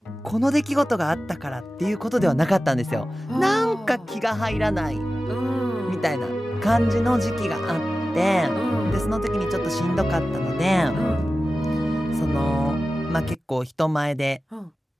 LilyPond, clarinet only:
\new Staff \with { instrumentName = "Clarinet" } { \time 6/8 \key gis \minor \tempo 4. = 54 r2. | r2. | dis'4 fis'4. gis'8 | ais'4 g'8 dis'8 e'8 dis'8 |
gis'4 e'8 fis'4 e'8 | dis'2~ dis'8 r8 | }